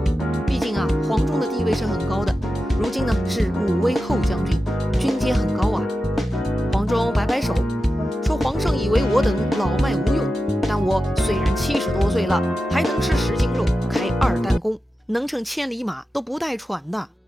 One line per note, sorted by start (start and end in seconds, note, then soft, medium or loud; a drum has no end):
0.06 0.38 D#2 medium
0.06 kick medium
0.06 closed hi-hat medium
0.19 0.53 G#3 medium
0.19 0.53 C#4 medium
0.19 0.54 F4 medium
0.19 0.54 F#4 medium
0.19 0.54 A#4 medium
0.19 closed hi-hat soft
0.34 closed hi-hat medium
0.48 0.58 F2 medium
0.48 kick medium
0.48 snare soft
0.48 closed hi-hat soft
0.62 snare loud
0.74 0.87 D#2 medium
0.74 1.09 G#3 medium
0.74 1.09 C#4 medium
0.74 1.09 F4 medium
0.74 1.09 F#4 medium
0.74 1.09 A#4 medium
0.89 1.11 D#3 medium
0.89 kick medium
0.89 closed hi-hat medium
1.03 closed hi-hat soft
1.17 1.39 D#3 medium
1.17 kick medium
1.17 closed hi-hat medium
1.32 1.65 G#3 medium
1.32 1.65 C#4 medium
1.32 1.66 F4 medium
1.32 1.66 F#4 medium
1.32 1.66 A#4 medium
1.32 closed hi-hat soft
1.45 closed hi-hat medium
1.59 1.70 F2 medium
1.59 closed hi-hat soft
1.73 1.94 F1 medium
1.73 snare loud
1.87 2.21 G#3 medium
1.87 2.21 C#4 medium
1.87 2.21 F4 medium
1.87 2.21 F#4 medium
1.87 2.21 A#4 medium
1.87 snare soft
2.00 2.22 F1 medium
2.00 closed hi-hat medium
2.14 closed hi-hat soft
2.27 2.60 F#1 medium
2.27 kick loud
2.27 closed hi-hat medium
2.42 2.76 G#3 medium
2.42 2.77 C#4 medium
2.42 2.77 F4 medium
2.42 2.77 F#4 medium
2.42 2.77 A#4 medium
2.42 snare soft
2.42 closed hi-hat soft
2.55 closed hi-hat medium
2.70 2.81 F1 medium
2.70 kick medium
2.70 snare soft
2.70 closed hi-hat soft
2.84 snare loud
2.98 3.09 F#1 medium
2.98 3.32 G#3 medium
2.98 3.33 C#4 medium
2.98 3.33 F4 medium
2.98 3.33 F#4 medium
2.98 3.33 A#4 medium
3.11 3.33 F#2 medium
3.11 kick medium
3.11 snare soft
3.11 closed hi-hat medium
3.25 closed hi-hat soft
3.40 3.61 F2 medium
3.40 kick medium
3.40 closed hi-hat medium
3.54 3.88 G#3 medium
3.54 3.88 C#4 medium
3.54 3.88 F4 medium
3.54 3.88 F#4 medium
3.54 3.88 A#4 medium
3.54 closed hi-hat soft
3.67 3.89 F2 medium
3.67 closed hi-hat medium
3.82 closed hi-hat soft
3.96 snare loud
4.09 4.20 C#2 medium
4.09 4.43 G#3 medium
4.09 4.44 C#4 medium
4.09 4.44 F4 medium
4.09 4.44 F#4 medium
4.09 4.44 A#4 medium
4.09 snare soft
4.09 closed hi-hat soft
4.23 4.34 F1 medium
4.23 kick medium
4.23 closed hi-hat medium
4.37 4.48 F#1 medium
4.37 closed hi-hat soft
4.51 4.94 G#1 medium
4.51 kick medium
4.51 closed hi-hat medium
4.66 4.99 G#3 medium
4.66 5.00 B3 medium
4.66 5.00 D#4 medium
4.66 5.00 F#4 medium
4.66 5.00 A#4 medium
4.66 snare soft
4.66 closed hi-hat soft
4.80 closed hi-hat medium
4.94 5.04 A#1 medium
4.94 kick medium
4.94 snare soft
4.94 closed hi-hat soft
5.08 snare loud
5.20 5.31 G#1 medium
5.20 5.55 G#3 medium
5.20 5.55 B3 medium
5.20 5.55 D#4 medium
5.20 5.55 F#4 medium
5.20 5.55 A#4 medium
5.35 5.56 G#2 medium
5.35 kick medium
5.35 closed hi-hat medium
5.48 closed hi-hat medium
5.62 5.84 G#2 medium
5.62 kick medium
5.62 closed hi-hat medium
5.76 6.10 G#3 medium
5.76 6.10 B3 medium
5.76 6.10 D#4 medium
5.76 6.10 F#4 medium
5.76 6.11 A#4 medium
5.76 closed hi-hat soft
5.90 closed hi-hat medium
6.04 6.14 G#1 medium
6.04 closed hi-hat soft
6.18 6.39 B1 medium
6.18 snare loud
6.31 6.66 A3 medium
6.31 6.66 C#4 medium
6.31 6.66 D#4 medium
6.31 6.66 F#4 medium
6.31 6.66 B4 medium
6.31 snare soft
6.31 closed hi-hat soft
6.45 6.67 G#1 medium
6.45 closed hi-hat medium
6.58 closed hi-hat soft
6.72 7.05 A#1 medium
6.72 kick medium
6.72 closed hi-hat medium
6.87 7.21 G#3 medium
6.87 7.21 A#3 medium
6.87 7.21 D#4 medium
6.87 7.21 F4 medium
6.87 7.22 A#4 medium
6.87 snare soft
6.87 closed hi-hat soft
7.01 closed hi-hat medium
7.15 7.26 G#1 medium
7.15 kick medium
7.15 closed hi-hat soft
7.29 snare loud
7.42 7.53 A#1 medium
7.42 7.77 G#3 medium
7.42 7.77 A#3 medium
7.42 7.77 D#4 medium
7.42 7.77 F4 medium
7.42 7.78 A#4 medium
7.42 closed hi-hat soft
7.55 7.78 A#2 medium
7.55 kick medium
7.55 closed hi-hat medium
7.70 closed hi-hat soft
7.84 8.06 D#2 medium
7.84 kick medium
7.84 closed hi-hat medium
7.99 8.32 G#3 medium
7.99 8.32 A#3 medium
7.99 8.33 D#4 medium
7.99 8.33 F4 medium
7.99 8.33 A#4 medium
8.12 closed hi-hat medium
8.26 kick medium
8.26 closed hi-hat soft
8.40 8.51 E1 medium
8.40 snare loud
8.54 8.65 G1 medium
8.54 8.88 G3 medium
8.54 8.88 B3 medium
8.54 8.88 D4 medium
8.54 8.88 F#4 medium
8.54 8.88 A4 medium
8.68 8.78 A1 medium
8.68 kick medium
8.68 closed hi-hat medium
8.81 8.93 B1 medium
8.81 closed hi-hat soft
8.95 9.27 C#2 loud
8.95 9.29 G#3 loud
8.95 9.29 C#4 medium
8.95 9.29 D#4 medium
8.95 9.30 F#4 medium
8.95 9.30 B4 medium
8.95 kick loud
8.95 crash medium
9.10 snare soft
9.10 closed hi-hat soft
9.23 kick medium
9.23 closed hi-hat medium
9.38 9.48 D#2 medium
9.38 closed hi-hat medium
9.52 9.85 G#3 medium
9.52 9.86 C#4 medium
9.52 9.86 D#4 medium
9.52 9.86 F#4 medium
9.52 9.86 B4 medium
9.52 snare loud
9.65 9.76 C#2 medium
9.79 10.00 C#3 medium
9.79 kick medium
9.79 closed hi-hat medium
9.93 closed hi-hat medium
10.06 10.28 C#3 loud
10.06 10.40 G#3 medium
10.06 10.41 C#4 medium
10.06 10.41 D#4 medium
10.06 10.41 F#4 medium
10.06 10.41 C#5 medium
10.06 kick medium
10.06 closed hi-hat medium
10.22 closed hi-hat soft
10.35 closed hi-hat medium
10.48 10.59 G#2 medium
10.48 closed hi-hat medium
10.63 10.84 G#1 medium
10.63 snare loud
10.76 10.90 D#5 medium
10.76 10.90 G#5 medium
10.76 closed hi-hat soft
10.90 11.11 F#1 medium
10.90 11.03 C#5 medium
10.90 11.04 F#5 medium
10.90 closed hi-hat medium
11.04 11.31 G#4 medium
11.04 11.30 C#5 medium
11.04 closed hi-hat soft
11.17 11.50 F1 loud
11.17 11.51 A3 loud
11.17 11.51 D#4 medium
11.17 11.51 F4 medium
11.17 11.51 F#4 medium
11.17 11.52 C5 loud
11.17 kick loud
11.17 closed hi-hat medium
11.33 snare soft
11.46 kick loud
11.46 closed hi-hat medium
11.60 11.70 F1 medium
11.60 snare soft
11.60 closed hi-hat soft
11.73 12.07 A3 medium
11.73 12.07 D#4 medium
11.73 12.07 F4 medium
11.73 12.07 F#4 medium
11.73 12.07 C5 medium
11.73 snare loud
11.88 12.03 F1 medium
11.88 closed hi-hat soft
12.01 12.22 F2 medium
12.01 kick medium
12.01 closed hi-hat medium
12.15 closed hi-hat medium
12.29 12.50 F2 loud
12.29 12.62 A3 medium
12.29 12.63 D#4 medium
12.29 12.63 F4 medium
12.29 12.63 F#4 medium
12.29 12.63 C5 medium
12.29 closed hi-hat medium
12.43 closed hi-hat soft
12.57 closed hi-hat medium
12.71 12.81 F2 medium
12.71 closed hi-hat soft
12.85 13.12 A3 medium
12.85 13.12 D#4 medium
12.85 13.11 F4 medium
12.85 13.13 F#4 medium
12.85 13.13 C5 medium
12.85 snare loud
12.98 13.08 C2 medium
12.98 snare soft
12.98 closed hi-hat soft
13.12 13.28 A#1 loud
13.12 13.78 A#3 medium
13.12 13.78 D4 medium
13.12 13.79 F4 medium
13.12 13.79 G#4 medium
13.12 13.79 B4 loud
13.12 kick medium
13.12 closed hi-hat medium
13.26 13.37 G#1 medium
13.26 closed hi-hat soft
13.40 13.82 A#1 medium
13.40 kick medium
13.40 closed hi-hat medium
13.54 snare soft
13.67 kick medium
13.67 closed hi-hat medium
13.82 13.92 B1 medium
13.82 closed hi-hat soft
13.95 14.28 A#3 medium
13.95 14.28 D4 medium
13.95 14.28 F4 medium
13.95 14.29 G#4 medium
13.95 14.29 B4 medium
13.95 snare loud
14.09 14.20 A#1 medium
14.09 closed hi-hat soft
14.22 14.44 A#2 medium
14.22 kick medium
14.22 snare soft
14.22 closed hi-hat medium
14.36 closed hi-hat medium
14.50 14.58 A#2 medium
14.50 14.58 A#3 medium
14.50 14.58 D4 medium
14.50 14.58 F4 medium
14.50 14.58 G#4 medium
14.50 14.58 B4 medium
14.50 kick medium
14.50 closed hi-hat medium